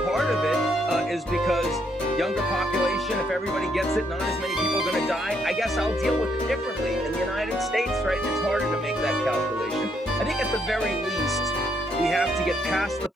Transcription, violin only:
Already playing: C5
0.17 D#5
0.54 F5
1.28 C5
1.65 A#4
1.88 C5
2.38 D5
2.73 D5
4.21 A#5
4.43 C6
4.57 D6
4.80 C6
4.94 A#5
5.17 G#5
5.31 D#5
5.67 D5
5.90 C5
6.28 A#4
6.63 D5
6.77 C5
7.00 A#4
7.37 G#4
7.51 F#5
7.88 D#5
8.11 D5
8.47 C5
8.83 D#5
8.97 D5
9.19 C5
9.57 A#4
9.71 G#4
9.93 C5
10.07 D5
10.30 G5
10.67 F5
10.81 D#5
11.03 D5
11.90 F5
12.27 D#5
12.48 D5
12.87 C5
13.01 A#4

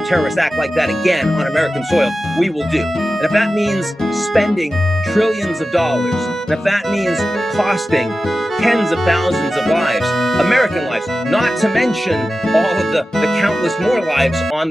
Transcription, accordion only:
Already playing: G#4
0.51 D#5
0.71 D#5
0.87 C#5
1.21 D#5
1.54 E5
1.73 E5 F#5
1.81 F#5
1.89 G#5
2.60 E5
2.68 D#5
2.77 E5
2.98 D#5
3.31 E5
3.67 C#5
3.82 A#4
3.99 G#4
4.71 D#5
5.06 C#5
5.40 D#5
5.59 C#5
5.76 B4
6.83 B4 E5
6.96 E5
7.05 C#5 E5
7.17 B4 D#5
7.34 A4 C#5
7.53 G#4 B4
7.90 E4 A4
8.07 E4 G#4
8.25 G#4 B4
8.49 F#4 A4
8.60 E4 G#4
8.95 F#4 A4
9.33 A4 C#5
9.50 D#5 F#5
9.66 C#5 E5
9.74 F#5
9.79 C#5 E5
10.00 B4 D#5
10.71 F#4 C#5
10.89 G#4 B4
11.07 B4 E5
11.24 C#5 E5
11.41 B4 D#5
11.59 A4 C#5
11.76 F#4 B4
12.10 E4 A4
12.29 C#5 E5
12.46 A4 C#5
13.14 B4 E5
13.48 B4 D#5
13.65 A4 C#5
13.80 F#4 B4
14.00 B4 D#5
14.18 B4 E5
14.22 D#5
14.32 C#5 E5

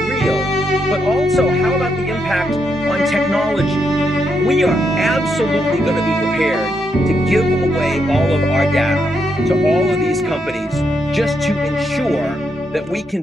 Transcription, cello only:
Already playing: A4
0.20 G4
0.97 F#4
2.09 E4
2.46 D4
3.57 D4
4.29 F#4
4.66 E4
5.40 D4
5.72 F#4
5.78 E4
6.53 G4
6.92 F#4
7.72 E4
7.94 C#4
8.14 D4
8.96 E4
9.16 G4
9.35 F#4
10.25 E4
10.71 D4

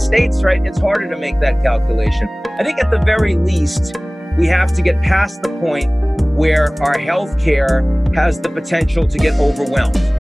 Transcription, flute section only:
Already playing: C4 G4 C5 D#5
0.19 D#4 A#4 F5
3.19 G4 A#4 D5 G5
6.18 C4 D4 A#4 D5
7.68 G#4 A#4 D5
9.19 C4 G4 C5 D#5

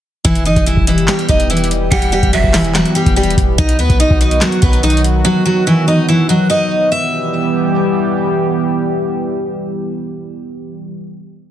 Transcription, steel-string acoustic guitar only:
0.25 E3 E4
0.46 D#4 D#5
0.67 E3 E4
0.88 E3 E4
1.08 G3 G4
1.29 D#4 D#5
1.50 E3 E4
1.92 G3 G4
2.12 G3 G4
2.33 F#3 F#4
2.54 E3 E4
2.75 F#3 F#4
2.95 G3 G4
3.16 G3 G4
3.58 D#4 D#5
3.79 B3 B4
4.00 D#4 D#5
4.21 D#4 D#5
4.41 F#3 F#4
4.62 B3 B4
4.83 D#4 D#5
5.25 F#3 F#4
5.45 F#3 F#4
5.67 E3 E4
5.88 D#4 D#5
6.08 E3 E4
6.29 F#3 F#4
6.50 D#4 D#5
6.92 E5

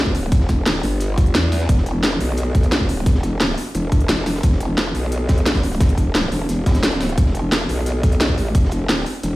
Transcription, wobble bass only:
Already playing: B1
0.32 E1
0.83 G1
1.35 E2
1.69 E1
2.21 B1
3.06 E1
3.75 E1
4.09 E1
4.43 E1
4.95 B1
5.81 E1
6.32 E1
6.49 E1
7.18 E1
7.69 B1
8.29 A#1
8.55 E1
9.23 E1

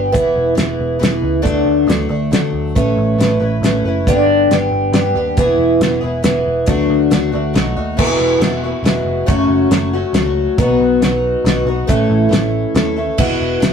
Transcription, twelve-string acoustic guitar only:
Already playing: G3 B3 D4 G4
0.12 E3 B3 E4 G#4
0.55 E3 B3 E4 G#4
0.99 E3 B3 E4 G#4
1.42 D3 F#3 A3 D4 A4
1.87 F#3 A3 D4 A4
2.09 A3 D4 A4
2.31 F#3 A3 D4 A4
2.75 A3 C#4 E4 B4
3.18 A3 C#4 E4 B4
3.40 C#4 E4 B4
3.63 A3 C#4 E4 B4
3.85 C#4 E4 B4
4.07 G2 D3 G3 B3 D4 G4
4.51 G3 B3 D4 G4
4.93 G3 B3 D4 G4
5.15 G3 B3 D4 G4
5.38 E3 B3 E4 G#4
5.82 E3 B3 E4 G#4
6.01 B3 E4 G#4
6.23 E3 B3 E4 G#4
6.67 D3 F#3 A3 D4 F#4
7.10 F#3 A3 D4 F#4
7.32 A3 D4 F#4
7.53 F#3 A3 D#4 F#4
7.76 A3 D#4 F#4
7.97 E3 G#3 B3 E4 F#4
8.41 G#3 B3 E4 F#4
8.63 B3 E4 F#4
8.84 G#3 B3 E4 F#4
9.26 F#2 C#3 F#3 A3 C#4 F#4
9.71 F#3 A3 C#4 F#4
9.93 F#3 A3 C#4 F#4
10.14 F#3 A3 C#4 F#4
10.58 B2 F#3 B3 D#4 F#4
11.02 F#3 B3 D#4 F#4
11.45 F#3 B3 D#4 F#4
11.67 B3 D#4 F#4
11.87 A2 E3 A3 C#4 E4 A4
12.29 A3 C#4 E4 A4
12.74 A3 C#4 E4 A4
12.96 A3 C#4 E4 A4
13.18 E3 G#3 B3 E4 F#4
13.60 G#3 B3 E4 F#4

